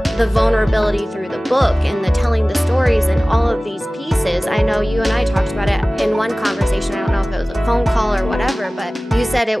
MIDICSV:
0, 0, Header, 1, 7, 480
1, 0, Start_track
1, 0, Key_signature, 3, "minor"
1, 0, Tempo, 625000
1, 1238, Time_signature, 4, 2, 24, 8
1, 7224, End_track
2, 0, Start_track
2, 0, Title_t, "Soft synth lead"
2, 0, Program_c, 0, 80
2, 37, Note_on_c, 0, 76, 88
2, 123, Note_off_c, 0, 76, 0
2, 275, Note_on_c, 0, 73, 114
2, 615, Note_off_c, 0, 73, 0
2, 1235, Note_on_c, 0, 76, 103
2, 1321, Note_off_c, 0, 76, 0
2, 1476, Note_on_c, 0, 74, 81
2, 1562, Note_off_c, 0, 74, 0
2, 1596, Note_on_c, 0, 71, 69
2, 1682, Note_off_c, 0, 71, 0
2, 1836, Note_on_c, 0, 73, 66
2, 1922, Note_off_c, 0, 73, 0
2, 1958, Note_on_c, 0, 74, 83
2, 2043, Note_off_c, 0, 74, 0
2, 2197, Note_on_c, 0, 73, 102
2, 2536, Note_off_c, 0, 73, 0
2, 2679, Note_on_c, 0, 71, 85
2, 2764, Note_off_c, 0, 71, 0
2, 2917, Note_on_c, 0, 71, 79
2, 3003, Note_off_c, 0, 71, 0
2, 3159, Note_on_c, 0, 69, 112
2, 3244, Note_off_c, 0, 69, 0
2, 3399, Note_on_c, 0, 73, 90
2, 3484, Note_off_c, 0, 73, 0
2, 3518, Note_on_c, 0, 73, 85
2, 3689, Note_off_c, 0, 73, 0
2, 3877, Note_on_c, 0, 73, 83
2, 4049, Note_off_c, 0, 73, 0
2, 4117, Note_on_c, 0, 73, 88
2, 4203, Note_off_c, 0, 73, 0
2, 4478, Note_on_c, 0, 76, 81
2, 4564, Note_off_c, 0, 76, 0
2, 4599, Note_on_c, 0, 73, 87
2, 4684, Note_off_c, 0, 73, 0
2, 4839, Note_on_c, 0, 76, 81
2, 4924, Note_off_c, 0, 76, 0
2, 5079, Note_on_c, 0, 71, 108
2, 5164, Note_off_c, 0, 71, 0
2, 5319, Note_on_c, 0, 76, 81
2, 5404, Note_off_c, 0, 76, 0
2, 5438, Note_on_c, 0, 76, 75
2, 5609, Note_off_c, 0, 76, 0
2, 5798, Note_on_c, 0, 76, 90
2, 5969, Note_off_c, 0, 76, 0
2, 6039, Note_on_c, 0, 76, 93
2, 6124, Note_off_c, 0, 76, 0
2, 6397, Note_on_c, 0, 71, 79
2, 6483, Note_off_c, 0, 71, 0
2, 6996, Note_on_c, 0, 69, 104
2, 7082, Note_off_c, 0, 69, 0
2, 7224, End_track
3, 0, Start_track
3, 0, Title_t, "Ambient pad"
3, 0, Program_c, 1, 92
3, 0, Note_on_c, 1, 73, 78
3, 0, Note_on_c, 1, 78, 69
3, 0, Note_on_c, 1, 81, 71
3, 0, Note_on_c, 1, 88, 89
3, 1218, Note_off_c, 1, 81, 0
3, 1219, Note_off_c, 1, 73, 0
3, 1236, Note_on_c, 1, 62, 75
3, 1236, Note_on_c, 1, 81, 74
3, 3128, Note_off_c, 1, 78, 0
3, 3128, Note_off_c, 1, 88, 0
3, 3138, Note_off_c, 1, 62, 0
3, 3138, Note_off_c, 1, 81, 0
3, 3156, Note_on_c, 1, 69, 72
3, 3157, Note_on_c, 1, 61, 79
3, 3157, Note_on_c, 1, 66, 75
3, 3158, Note_on_c, 1, 76, 91
3, 5058, Note_off_c, 1, 61, 0
3, 5058, Note_off_c, 1, 69, 0
3, 5058, Note_off_c, 1, 76, 0
3, 5079, Note_on_c, 1, 68, 72
3, 5079, Note_on_c, 1, 76, 88
3, 5080, Note_on_c, 1, 59, 80
3, 6979, Note_off_c, 1, 68, 0
3, 6980, Note_off_c, 1, 59, 0
3, 6999, Note_on_c, 1, 61, 82
3, 7001, Note_on_c, 1, 69, 74
3, 7224, Note_off_c, 1, 61, 0
3, 7224, Note_off_c, 1, 66, 0
3, 7224, Note_off_c, 1, 69, 0
3, 7224, Note_off_c, 1, 76, 0
3, 7224, End_track
4, 0, Start_track
4, 0, Title_t, "Grand piano"
4, 0, Program_c, 2, 0
4, 34, Note_on_c, 2, 57, 76
4, 37, Note_on_c, 2, 64, 70
4, 39, Note_on_c, 2, 66, 82
4, 184, Note_off_c, 2, 57, 0
4, 186, Note_off_c, 2, 64, 0
4, 187, Note_off_c, 2, 66, 0
4, 274, Note_on_c, 2, 57, 88
4, 276, Note_on_c, 2, 64, 84
4, 279, Note_on_c, 2, 66, 96
4, 607, Note_off_c, 2, 57, 0
4, 608, Note_off_c, 2, 64, 0
4, 610, Note_off_c, 2, 66, 0
4, 635, Note_on_c, 2, 57, 69
4, 637, Note_on_c, 2, 64, 65
4, 639, Note_on_c, 2, 66, 78
4, 785, Note_off_c, 2, 57, 0
4, 786, Note_off_c, 2, 64, 0
4, 787, Note_off_c, 2, 66, 0
4, 993, Note_on_c, 2, 57, 75
4, 996, Note_on_c, 2, 64, 71
4, 998, Note_on_c, 2, 66, 80
4, 1144, Note_off_c, 2, 57, 0
4, 1145, Note_off_c, 2, 64, 0
4, 1146, Note_off_c, 2, 66, 0
4, 1234, Note_on_c, 2, 62, 93
4, 1236, Note_on_c, 2, 64, 84
4, 1238, Note_on_c, 2, 66, 97
4, 1567, Note_off_c, 2, 62, 0
4, 1568, Note_off_c, 2, 64, 0
4, 1569, Note_off_c, 2, 66, 0
4, 1594, Note_on_c, 2, 62, 73
4, 1597, Note_on_c, 2, 64, 66
4, 1599, Note_on_c, 2, 66, 76
4, 1744, Note_off_c, 2, 62, 0
4, 1746, Note_off_c, 2, 64, 0
4, 1747, Note_off_c, 2, 66, 0
4, 1953, Note_on_c, 2, 62, 75
4, 1955, Note_on_c, 2, 64, 68
4, 1958, Note_on_c, 2, 66, 79
4, 2104, Note_off_c, 2, 62, 0
4, 2105, Note_off_c, 2, 64, 0
4, 2106, Note_off_c, 2, 66, 0
4, 2192, Note_on_c, 2, 62, 89
4, 2195, Note_on_c, 2, 64, 81
4, 2197, Note_on_c, 2, 66, 105
4, 2526, Note_off_c, 2, 62, 0
4, 2528, Note_off_c, 2, 64, 0
4, 2529, Note_off_c, 2, 66, 0
4, 2552, Note_on_c, 2, 62, 71
4, 2555, Note_on_c, 2, 64, 67
4, 2557, Note_on_c, 2, 66, 80
4, 2703, Note_off_c, 2, 62, 0
4, 2705, Note_off_c, 2, 64, 0
4, 2706, Note_off_c, 2, 66, 0
4, 3153, Note_on_c, 2, 57, 92
4, 3155, Note_on_c, 2, 64, 85
4, 3158, Note_on_c, 2, 66, 105
4, 3487, Note_off_c, 2, 57, 0
4, 3488, Note_off_c, 2, 64, 0
4, 3489, Note_off_c, 2, 66, 0
4, 3513, Note_on_c, 2, 57, 73
4, 3516, Note_on_c, 2, 64, 69
4, 3518, Note_on_c, 2, 66, 85
4, 3664, Note_off_c, 2, 57, 0
4, 3665, Note_off_c, 2, 64, 0
4, 3666, Note_off_c, 2, 66, 0
4, 3874, Note_on_c, 2, 57, 76
4, 3876, Note_on_c, 2, 64, 71
4, 3879, Note_on_c, 2, 66, 83
4, 4024, Note_off_c, 2, 57, 0
4, 4025, Note_off_c, 2, 64, 0
4, 4027, Note_off_c, 2, 66, 0
4, 4112, Note_on_c, 2, 57, 94
4, 4115, Note_on_c, 2, 64, 85
4, 4116, Note_on_c, 2, 66, 103
4, 4446, Note_off_c, 2, 57, 0
4, 4448, Note_off_c, 2, 64, 0
4, 4448, Note_off_c, 2, 66, 0
4, 4473, Note_on_c, 2, 57, 75
4, 4476, Note_on_c, 2, 64, 71
4, 4478, Note_on_c, 2, 66, 86
4, 4624, Note_off_c, 2, 57, 0
4, 4625, Note_off_c, 2, 64, 0
4, 4626, Note_off_c, 2, 66, 0
4, 4832, Note_on_c, 2, 57, 81
4, 4835, Note_on_c, 2, 64, 68
4, 4838, Note_on_c, 2, 66, 86
4, 4983, Note_off_c, 2, 57, 0
4, 4985, Note_off_c, 2, 64, 0
4, 4986, Note_off_c, 2, 66, 0
4, 5073, Note_on_c, 2, 56, 93
4, 5076, Note_on_c, 2, 64, 91
4, 5078, Note_on_c, 2, 66, 104
4, 5407, Note_off_c, 2, 56, 0
4, 5408, Note_off_c, 2, 64, 0
4, 5409, Note_off_c, 2, 66, 0
4, 5436, Note_on_c, 2, 56, 77
4, 5438, Note_on_c, 2, 64, 73
4, 5440, Note_on_c, 2, 66, 86
4, 5585, Note_off_c, 2, 56, 0
4, 5586, Note_off_c, 2, 64, 0
4, 5587, Note_off_c, 2, 66, 0
4, 5795, Note_on_c, 2, 56, 79
4, 5797, Note_on_c, 2, 64, 70
4, 5800, Note_on_c, 2, 66, 83
4, 5945, Note_off_c, 2, 56, 0
4, 5946, Note_off_c, 2, 64, 0
4, 5947, Note_off_c, 2, 66, 0
4, 6035, Note_on_c, 2, 56, 91
4, 6037, Note_on_c, 2, 64, 86
4, 6040, Note_on_c, 2, 66, 106
4, 6367, Note_off_c, 2, 56, 0
4, 6368, Note_off_c, 2, 64, 0
4, 6370, Note_off_c, 2, 66, 0
4, 6395, Note_on_c, 2, 56, 75
4, 6398, Note_on_c, 2, 64, 68
4, 6400, Note_on_c, 2, 66, 84
4, 6545, Note_off_c, 2, 56, 0
4, 6546, Note_off_c, 2, 64, 0
4, 6547, Note_off_c, 2, 66, 0
4, 6995, Note_on_c, 2, 57, 97
4, 6997, Note_on_c, 2, 64, 89
4, 7000, Note_on_c, 2, 66, 111
4, 7224, Note_off_c, 2, 57, 0
4, 7224, Note_off_c, 2, 64, 0
4, 7224, Note_off_c, 2, 66, 0
4, 7224, End_track
5, 0, Start_track
5, 0, Title_t, "Nylon-string guitar"
5, 0, Program_c, 3, 24
5, 0, Note_on_c, 3, 42, 80
5, 0, Note_on_c, 3, 54, 68
5, 0, Note_on_c, 3, 57, 61
5, 0, Note_on_c, 3, 61, 61
5, 0, Note_on_c, 3, 69, 65
5, 274, Note_off_c, 3, 54, 0
5, 277, Note_on_c, 3, 52, 71
5, 512, Note_off_c, 3, 61, 0
5, 514, Note_off_c, 3, 57, 0
5, 517, Note_on_c, 3, 57, 62
5, 522, Note_on_c, 3, 61, 59
5, 523, Note_off_c, 3, 69, 0
5, 526, Note_on_c, 3, 69, 66
5, 988, Note_off_c, 3, 61, 0
5, 997, Note_on_c, 3, 61, 62
5, 1237, Note_off_c, 3, 42, 0
5, 1237, Note_on_c, 3, 50, 83
5, 1285, Note_off_c, 3, 61, 0
5, 1474, Note_off_c, 3, 57, 0
5, 1477, Note_on_c, 3, 57, 60
5, 1481, Note_on_c, 3, 62, 58
5, 1483, Note_off_c, 3, 69, 0
5, 1486, Note_on_c, 3, 66, 67
5, 1504, Note_off_c, 3, 52, 0
5, 2197, Note_on_c, 3, 52, 68
5, 2434, Note_off_c, 3, 62, 0
5, 2436, Note_off_c, 3, 57, 0
5, 2439, Note_on_c, 3, 57, 62
5, 2443, Note_on_c, 3, 62, 61
5, 2444, Note_off_c, 3, 66, 0
5, 2447, Note_on_c, 3, 66, 67
5, 2909, Note_off_c, 3, 62, 0
5, 2918, Note_on_c, 3, 62, 62
5, 3157, Note_off_c, 3, 50, 0
5, 3158, Note_on_c, 3, 42, 80
5, 3206, Note_off_c, 3, 62, 0
5, 3395, Note_off_c, 3, 57, 0
5, 3398, Note_on_c, 3, 57, 62
5, 4115, Note_off_c, 3, 52, 0
5, 4118, Note_on_c, 3, 52, 74
5, 4141, Note_off_c, 3, 66, 0
5, 5078, Note_off_c, 3, 42, 0
5, 5078, Note_off_c, 3, 52, 0
5, 5078, Note_on_c, 3, 52, 82
5, 5126, Note_off_c, 3, 57, 0
5, 5318, Note_on_c, 3, 59, 65
5, 6037, Note_on_c, 3, 54, 73
5, 6998, Note_on_c, 3, 42, 81
5, 7021, Note_off_c, 3, 52, 0
5, 7046, Note_off_c, 3, 59, 0
5, 7224, Note_off_c, 3, 42, 0
5, 7224, Note_off_c, 3, 54, 0
5, 7224, End_track
6, 0, Start_track
6, 0, Title_t, "Sub bass"
6, 0, Program_c, 4, 38
6, 38, Note_on_c, 4, 33, 97
6, 275, Note_on_c, 4, 30, 107
6, 287, Note_off_c, 4, 33, 0
6, 587, Note_off_c, 4, 30, 0
6, 636, Note_on_c, 4, 30, 89
6, 740, Note_off_c, 4, 30, 0
6, 1238, Note_on_c, 4, 38, 117
6, 1445, Note_off_c, 4, 38, 0
6, 1596, Note_on_c, 4, 38, 93
6, 1907, Note_off_c, 4, 38, 0
6, 1958, Note_on_c, 4, 40, 95
6, 2165, Note_off_c, 4, 40, 0
6, 2196, Note_on_c, 4, 38, 114
6, 2507, Note_off_c, 4, 38, 0
6, 2556, Note_on_c, 4, 38, 92
6, 2660, Note_off_c, 4, 38, 0
6, 3156, Note_on_c, 4, 30, 111
6, 3364, Note_off_c, 4, 30, 0
6, 3516, Note_on_c, 4, 30, 87
6, 3827, Note_off_c, 4, 30, 0
6, 3877, Note_on_c, 4, 33, 97
6, 4084, Note_off_c, 4, 33, 0
6, 4116, Note_on_c, 4, 30, 114
6, 4427, Note_off_c, 4, 30, 0
6, 4477, Note_on_c, 4, 30, 88
6, 4581, Note_off_c, 4, 30, 0
6, 5076, Note_on_c, 4, 28, 124
6, 5284, Note_off_c, 4, 28, 0
6, 5435, Note_on_c, 4, 28, 97
6, 5747, Note_off_c, 4, 28, 0
6, 5798, Note_on_c, 4, 32, 94
6, 6005, Note_off_c, 4, 32, 0
6, 6037, Note_on_c, 4, 28, 111
6, 6348, Note_off_c, 4, 28, 0
6, 6396, Note_on_c, 4, 28, 87
6, 6500, Note_off_c, 4, 28, 0
6, 6998, Note_on_c, 4, 30, 113
6, 7205, Note_off_c, 4, 30, 0
6, 7224, End_track
7, 0, Start_track
7, 0, Title_t, "Drums"
7, 38, Note_on_c, 9, 38, 108
7, 39, Note_on_c, 9, 36, 85
7, 115, Note_off_c, 9, 36, 0
7, 115, Note_off_c, 9, 38, 0
7, 276, Note_on_c, 9, 36, 94
7, 278, Note_on_c, 9, 42, 69
7, 353, Note_off_c, 9, 36, 0
7, 355, Note_off_c, 9, 42, 0
7, 518, Note_on_c, 9, 36, 86
7, 594, Note_off_c, 9, 36, 0
7, 637, Note_on_c, 9, 37, 89
7, 714, Note_off_c, 9, 37, 0
7, 756, Note_on_c, 9, 42, 87
7, 833, Note_off_c, 9, 42, 0
7, 1116, Note_on_c, 9, 38, 112
7, 1193, Note_off_c, 9, 38, 0
7, 1236, Note_on_c, 9, 42, 71
7, 1237, Note_on_c, 9, 36, 103
7, 1313, Note_off_c, 9, 42, 0
7, 1314, Note_off_c, 9, 36, 0
7, 1596, Note_on_c, 9, 36, 91
7, 1673, Note_off_c, 9, 36, 0
7, 1718, Note_on_c, 9, 42, 67
7, 1795, Note_off_c, 9, 42, 0
7, 1956, Note_on_c, 9, 38, 106
7, 2033, Note_off_c, 9, 38, 0
7, 2196, Note_on_c, 9, 36, 94
7, 2199, Note_on_c, 9, 42, 72
7, 2273, Note_off_c, 9, 36, 0
7, 2276, Note_off_c, 9, 42, 0
7, 2437, Note_on_c, 9, 36, 90
7, 2514, Note_off_c, 9, 36, 0
7, 2556, Note_on_c, 9, 36, 93
7, 2556, Note_on_c, 9, 37, 91
7, 2633, Note_off_c, 9, 36, 0
7, 2633, Note_off_c, 9, 37, 0
7, 3155, Note_on_c, 9, 76, 70
7, 3156, Note_on_c, 9, 42, 77
7, 3157, Note_on_c, 9, 36, 106
7, 3232, Note_off_c, 9, 76, 0
7, 3233, Note_off_c, 9, 42, 0
7, 3234, Note_off_c, 9, 36, 0
7, 3393, Note_on_c, 9, 69, 70
7, 3397, Note_on_c, 9, 42, 53
7, 3470, Note_off_c, 9, 69, 0
7, 3474, Note_off_c, 9, 42, 0
7, 3516, Note_on_c, 9, 36, 96
7, 3517, Note_on_c, 9, 76, 65
7, 3593, Note_off_c, 9, 36, 0
7, 3594, Note_off_c, 9, 76, 0
7, 3637, Note_on_c, 9, 42, 68
7, 3713, Note_off_c, 9, 42, 0
7, 3875, Note_on_c, 9, 69, 73
7, 3876, Note_on_c, 9, 42, 57
7, 3877, Note_on_c, 9, 38, 108
7, 3951, Note_off_c, 9, 69, 0
7, 3952, Note_off_c, 9, 42, 0
7, 3953, Note_off_c, 9, 38, 0
7, 4116, Note_on_c, 9, 36, 99
7, 4118, Note_on_c, 9, 42, 74
7, 4118, Note_on_c, 9, 76, 86
7, 4192, Note_off_c, 9, 36, 0
7, 4195, Note_off_c, 9, 42, 0
7, 4195, Note_off_c, 9, 76, 0
7, 4356, Note_on_c, 9, 69, 74
7, 4357, Note_on_c, 9, 36, 90
7, 4358, Note_on_c, 9, 42, 53
7, 4433, Note_off_c, 9, 69, 0
7, 4434, Note_off_c, 9, 36, 0
7, 4434, Note_off_c, 9, 42, 0
7, 4476, Note_on_c, 9, 37, 99
7, 4477, Note_on_c, 9, 36, 96
7, 4553, Note_off_c, 9, 36, 0
7, 4553, Note_off_c, 9, 37, 0
7, 4596, Note_on_c, 9, 42, 89
7, 4597, Note_on_c, 9, 38, 73
7, 4673, Note_off_c, 9, 42, 0
7, 4674, Note_off_c, 9, 38, 0
7, 4719, Note_on_c, 9, 76, 73
7, 4796, Note_off_c, 9, 76, 0
7, 4835, Note_on_c, 9, 42, 57
7, 4837, Note_on_c, 9, 69, 71
7, 4912, Note_off_c, 9, 42, 0
7, 4913, Note_off_c, 9, 69, 0
7, 4955, Note_on_c, 9, 38, 118
7, 5032, Note_off_c, 9, 38, 0
7, 5077, Note_on_c, 9, 36, 110
7, 5077, Note_on_c, 9, 42, 76
7, 5077, Note_on_c, 9, 76, 66
7, 5154, Note_off_c, 9, 36, 0
7, 5154, Note_off_c, 9, 42, 0
7, 5154, Note_off_c, 9, 76, 0
7, 5316, Note_on_c, 9, 69, 65
7, 5317, Note_on_c, 9, 42, 56
7, 5393, Note_off_c, 9, 69, 0
7, 5394, Note_off_c, 9, 42, 0
7, 5436, Note_on_c, 9, 36, 93
7, 5441, Note_on_c, 9, 76, 63
7, 5513, Note_off_c, 9, 36, 0
7, 5518, Note_off_c, 9, 76, 0
7, 5558, Note_on_c, 9, 42, 67
7, 5634, Note_off_c, 9, 42, 0
7, 5795, Note_on_c, 9, 69, 75
7, 5797, Note_on_c, 9, 42, 52
7, 5872, Note_off_c, 9, 69, 0
7, 5874, Note_off_c, 9, 42, 0
7, 6036, Note_on_c, 9, 36, 95
7, 6038, Note_on_c, 9, 42, 79
7, 6039, Note_on_c, 9, 76, 86
7, 6113, Note_off_c, 9, 36, 0
7, 6115, Note_off_c, 9, 42, 0
7, 6116, Note_off_c, 9, 76, 0
7, 6277, Note_on_c, 9, 69, 72
7, 6278, Note_on_c, 9, 42, 54
7, 6354, Note_off_c, 9, 69, 0
7, 6355, Note_off_c, 9, 42, 0
7, 6396, Note_on_c, 9, 37, 99
7, 6473, Note_off_c, 9, 37, 0
7, 6515, Note_on_c, 9, 42, 93
7, 6516, Note_on_c, 9, 38, 127
7, 6592, Note_off_c, 9, 42, 0
7, 6593, Note_off_c, 9, 38, 0
7, 6636, Note_on_c, 9, 76, 75
7, 6713, Note_off_c, 9, 76, 0
7, 6754, Note_on_c, 9, 42, 58
7, 6757, Note_on_c, 9, 69, 67
7, 6831, Note_off_c, 9, 42, 0
7, 6834, Note_off_c, 9, 69, 0
7, 6876, Note_on_c, 9, 38, 67
7, 6952, Note_off_c, 9, 38, 0
7, 6995, Note_on_c, 9, 76, 67
7, 6997, Note_on_c, 9, 36, 109
7, 6997, Note_on_c, 9, 42, 77
7, 7072, Note_off_c, 9, 76, 0
7, 7074, Note_off_c, 9, 36, 0
7, 7074, Note_off_c, 9, 42, 0
7, 7224, End_track
0, 0, End_of_file